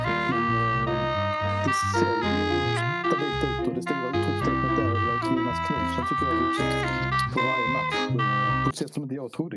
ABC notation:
X:1
M:4/4
L:1/16
Q:"Swing 16ths" 1/4=110
K:Cphr
V:1 name="Tenor saxophone"
F2 G4 E6 G2 B2 | A4 F2 G A3 z2 F2 A2 | G4 G2 =E E4- E G4 | A2 F2 G2 c4 A2 G4 |]
V:2 name="Nylon-string guitar"
[G,B,F]2 [B,F]2 z2 [B,F]2 z2 B,2 z2 [B,F]2 | [A,CF]2 [CF]2 z2 F2 z2 [CF]2 z2 F2 | [G,C=E]2 [CE]2 z2 [CE]2 z2 C2 z2 [CE]2 | [G,CE]2 [CE]2 z2 [CE]2 z2 [CE]2 z2 [CE]2 |]
V:3 name="Fingered electric bass" clef=bass
E,,3 B,,,2 C,,3 G,, z G,,2 z G,,2 z | F,,3 B,,2 F,2 z C,,2 z F,3 G,,2 | C,,3 G,,2 B,,,3 =E,, z E,,2 z E,,2 z | C,,3 C,,2 C,2 z E,,2 z C,3 C,,2 |]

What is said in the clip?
men eh, det ser ju stabilt ut och det stora utropstecknet där är väl att Jonas Knutsen tycker jag har vuxit för varje match eh, på ett sätt som inte jag trodde.